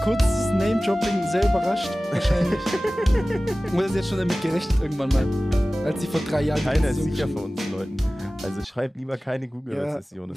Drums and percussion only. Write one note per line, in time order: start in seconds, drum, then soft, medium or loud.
0.20 kick loud
0.20 closed hi-hat loud
0.20 muted conga soft
0.40 closed hi-hat soft
0.40 muted conga soft
0.40 high conga medium
0.60 closed hi-hat medium
0.60 high conga medium
0.81 closed hi-hat medium
1.01 snare medium
1.01 closed hi-hat medium
1.01 muted conga soft
1.22 closed hi-hat medium
1.22 muted conga soft
1.22 high conga medium
1.42 kick medium
1.42 closed hi-hat medium
1.42 low conga medium
1.64 closed hi-hat medium
1.83 closed hi-hat loud
1.83 muted conga soft
1.83 high conga medium
2.04 closed hi-hat soft
2.04 muted conga soft
2.25 kick medium
2.25 closed hi-hat medium
2.45 closed hi-hat medium
2.66 snare loud
2.66 closed hi-hat medium
2.66 high conga medium
2.86 closed hi-hat medium
2.86 muted conga soft
2.86 low conga medium
3.06 kick loud
3.06 closed hi-hat medium
3.06 high conga medium
3.06 low conga medium
3.27 closed hi-hat soft
3.47 closed hi-hat medium
3.47 muted conga soft
3.68 closed hi-hat soft
3.68 high conga medium
3.88 closed hi-hat medium
3.88 high conga medium
4.09 closed hi-hat soft
4.29 snare loud
4.29 closed hi-hat medium
4.29 muted conga soft
4.50 closed hi-hat medium
4.50 muted conga soft
4.50 high conga soft
4.70 kick medium
4.70 closed hi-hat medium
4.70 low conga medium
4.92 closed hi-hat medium
5.11 kick medium
5.11 closed hi-hat loud
5.11 muted conga soft
5.11 high conga medium
5.32 closed hi-hat soft
5.32 muted conga soft
5.52 kick medium
5.52 closed hi-hat medium
5.73 closed hi-hat medium
5.94 muted conga soft
5.94 high conga medium
6.15 snare medium
6.15 muted conga soft
6.15 low conga medium
6.35 high conga medium
6.35 low conga medium
6.55 snare medium
6.75 kick loud
6.75 closed hi-hat medium
6.75 muted conga soft
6.96 closed hi-hat soft
6.96 muted conga soft
6.96 high conga medium
7.15 closed hi-hat medium
7.15 high conga medium
7.37 closed hi-hat soft
7.57 snare medium
7.57 closed hi-hat medium
7.57 muted conga soft
7.78 closed hi-hat soft
7.78 muted conga soft
7.78 high conga soft
7.99 kick medium
7.99 closed hi-hat medium
7.99 low conga medium
8.19 closed hi-hat medium
8.39 closed hi-hat loud
8.39 muted conga soft
8.39 high conga medium
8.60 closed hi-hat soft
8.60 muted conga soft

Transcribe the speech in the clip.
kurzes Name-Dropping, sehr überrascht, wahrscheinlich. Oder sie hat schon damit gerechnet irgendwann mal. Als sie vor drei Jahren Keiner ist sicher von uns Leuten. Also schreib lieber keine Ja, Google-Rezessionen.